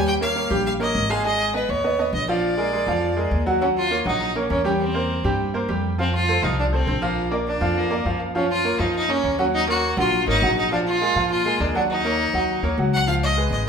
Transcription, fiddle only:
0.07 0.14 G5 loud
0.22 0.63 F5 loud
0.66 0.73 F5 medium
0.81 1.12 D#5 loud
1.10 1.25 F5 loud
1.25 1.52 D#5 loud
1.55 1.71 B4 medium
1.70 2.13 C#5 medium
2.14 2.27 D#5 medium
2.29 3.43 D5 medium
3.62 3.68 C#4 medium
3.77 4.04 F4 loud
4.07 4.38 D#4 medium
4.36 4.50 C#4 medium
4.51 4.64 C#4 medium
4.65 4.72 C#4 medium
4.80 5.35 C4 medium
6.00 6.13 C4 medium
6.15 6.45 F4 loud
6.44 6.58 D#4 medium
6.59 6.65 D4 medium
6.74 7.04 C4 medium
7.03 7.32 A#3 medium
7.47 7.78 D4 medium
7.77 8.21 A#3 medium
8.36 8.49 C#4 medium
8.51 8.81 F4 loud
8.80 8.94 D#4 medium
8.95 9.11 D#4 medium
9.10 9.39 C#4 loud
9.39 9.46 C#4 medium
9.54 9.67 D#4 loud
9.69 9.96 F#4 loud
9.98 10.25 F4 loud
10.28 10.55 D#4 loud
10.58 10.71 D#4 medium
10.73 10.79 D4 loud
10.87 11.28 F4 loud
11.31 11.62 F4 loud
11.61 11.75 D4 medium
11.75 11.82 D4 medium
11.90 12.74 D#4 loud
12.93 13.07 F#5 loud
13.07 13.14 F5 loud
13.23 13.50 D#5 loud
13.52 13.65 D#5 medium

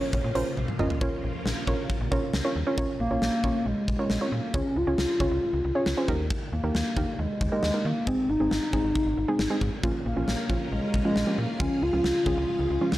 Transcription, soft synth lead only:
0.00 0.57 C#5 loud
3.00 3.68 A#3 medium
3.66 3.98 G#3 medium
3.99 4.28 G#3 loud
4.26 4.34 C4 medium
4.32 4.56 A#3 medium
4.54 4.78 C#4 loud
4.77 6.09 F4 loud
6.53 7.20 A#3 medium
7.19 7.51 G#3 medium
7.52 7.86 G#3 loud
7.85 8.09 A#3 loud
8.07 8.31 C4 loud
8.29 9.61 D#4 loud
10.05 10.68 A#3 medium
10.72 11.03 G#3 medium
11.05 11.39 G#3 loud
11.38 11.61 A#3 loud
11.60 11.84 C#4 loud
11.82 12.98 F4 loud

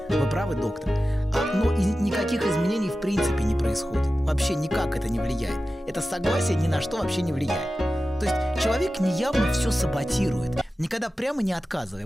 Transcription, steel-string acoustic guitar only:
0.11 1.30 D#3 medium
1.34 2.06 B3 medium
2.11 2.38 A#3 medium
2.41 3.13 G#3 medium
3.19 4.67 F3 medium
6.24 7.44 A#3 medium
7.48 8.21 D#4 medium
8.26 8.54 D#4 medium
8.55 9.28 C#4 medium
9.33 10.53 B3 medium
10.57 10.61 D#4 medium

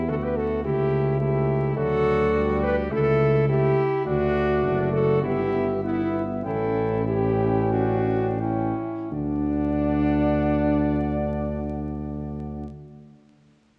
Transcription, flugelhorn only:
0.00 0.10 E4 loud
0.09 0.25 F#4 medium
0.23 0.37 G4 medium
0.38 0.64 F#4 medium
0.65 1.20 E4 loud
1.20 1.77 E4 loud
1.77 2.64 F#4 loud
2.63 2.93 G4 loud
2.92 3.48 E4 loud
3.48 4.05 E4 loud
4.07 4.92 D4 loud
4.93 5.23 F#4 loud
5.24 5.67 E4 loud
5.84 6.23 B3 medium
6.46 7.04 E4 loud
7.07 7.71 E4 medium
7.73 8.39 D4 medium
8.41 9.10 C#4 medium
9.13 12.67 D5 loud

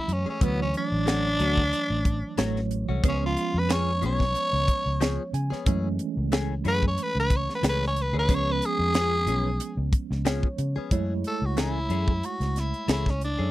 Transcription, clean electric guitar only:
0.26 0.41 A3 soft
0.26 0.41 C#4 soft
0.26 0.41 G#4 medium
0.41 0.62 F#3 medium
0.41 0.62 A3 medium
0.41 0.63 C#4 medium
0.41 0.63 F#4 medium
1.06 1.27 F#3 medium
1.06 1.28 A3 medium
1.06 1.28 C#4 medium
1.06 1.28 F#4 medium
1.39 1.60 F#3 medium
1.39 1.61 A3 medium
1.39 1.61 C#4 medium
1.39 1.62 F#4 medium
2.38 2.59 F#3 loud
2.38 2.59 A3 medium
2.38 2.60 C#4 loud
2.38 2.60 F#4 medium
2.89 3.04 A3 soft
2.89 3.04 C#4 soft
2.89 3.04 F#4 medium
3.03 3.25 F3 medium
3.03 3.25 B3 medium
3.03 3.25 C#4 medium
3.03 3.26 G#4 medium
3.69 3.90 F3 medium
3.69 3.91 B3 medium
3.69 3.91 C#4 medium
3.69 3.91 G#4 medium
4.01 4.23 F3 medium
4.01 4.24 B3 medium
4.01 4.24 C#4 medium
4.01 4.24 G#4 medium
5.01 5.22 F3 medium
5.01 5.22 B3 medium
5.01 5.22 C#4 medium
5.01 5.22 G#4 loud
5.50 5.66 B3 soft
5.50 5.66 C#4 medium
5.50 5.66 G#4 medium
5.66 5.87 E3 medium
5.66 5.88 A3 medium
5.66 5.88 C#4 medium
5.66 5.88 G#4 medium
6.32 6.53 E3 medium
6.32 6.53 A3 medium
6.32 6.54 C#4 medium
6.32 6.54 G#4 loud
6.64 6.86 E3 medium
6.64 6.86 A3 medium
6.64 6.86 C#4 medium
6.64 6.87 G#4 medium
7.63 7.84 E3 medium
7.63 7.84 A3 medium
7.63 7.85 C#4 medium
7.63 7.85 G#4 medium
8.14 8.29 A3 soft
8.14 8.29 C#4 soft
8.14 8.29 G#4 medium
8.29 8.50 F3 medium
8.29 8.50 B3 medium
8.29 8.50 C#4 medium
8.29 8.51 G#4 medium
8.95 9.16 F3 medium
8.95 9.16 B3 medium
8.95 9.16 C#4 medium
8.95 9.16 G#4 medium
9.27 9.48 F3 medium
9.27 9.49 B3 medium
9.27 9.49 C#4 medium
9.27 9.49 G#4 medium
10.25 10.46 F3 loud
10.25 10.47 B3 medium
10.25 10.47 C#4 loud
10.25 10.47 G#4 loud
10.76 10.91 B3 medium
10.76 10.91 C#4 medium
10.76 10.91 G#4 medium
10.91 11.12 E3 medium
10.91 11.13 A3 medium
10.91 11.13 C#4 medium
10.91 11.13 G#4 medium
11.57 11.78 E3 medium
11.57 11.78 A3 medium
11.57 11.78 C#4 medium
11.57 11.79 G#4 medium
11.89 12.10 E3 soft
11.89 12.11 A3 medium
11.89 12.11 C#4 medium
11.89 12.12 G#4 medium
12.88 13.09 E3 medium
12.88 13.09 A3 medium
12.88 13.10 C#4 medium
12.88 13.10 G#4 medium
13.39 13.51 A3 soft
13.39 13.51 C#4 soft
13.39 13.51 G#4 soft

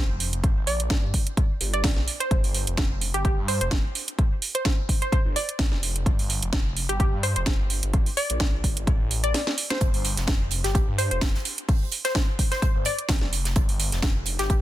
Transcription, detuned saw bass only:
0.10 0.42 F1 medium
0.44 0.65 G1 medium
0.67 0.89 A#1 loud
0.90 1.12 G2 medium
1.61 1.83 G1 medium
1.84 2.06 A#1 loud
2.31 2.42 G1 loud
2.44 2.65 G1 medium
2.67 3.12 F1 medium
3.14 3.36 G1 medium
3.37 3.59 G2 medium
3.61 3.82 F1 medium
5.25 5.34 G1 medium
5.59 5.70 A#1 loud
5.72 6.04 F1 medium
6.06 6.17 G1 medium
6.19 6.40 G1 medium
6.42 6.87 F1 medium
6.89 7.11 G1 loud
7.13 7.34 G2 medium
7.36 7.57 F1 medium
7.59 7.81 G1 medium
7.83 8.04 G1 medium
8.30 8.62 A#1 loud
8.64 8.86 G1 loud
8.87 9.32 A1 loud
9.81 9.92 G1 loud
9.94 10.15 G1 medium
10.17 10.62 F1 loud
10.64 10.86 G1 medium
10.88 11.09 G2 loud
11.11 11.32 F1 medium
12.75 12.84 G1 medium
13.09 13.20 A#1 loud
13.22 13.54 F1 loud
13.56 13.67 G1 loud
13.69 13.90 G1 medium
13.92 14.37 F1 loud
14.39 14.61 G1 loud

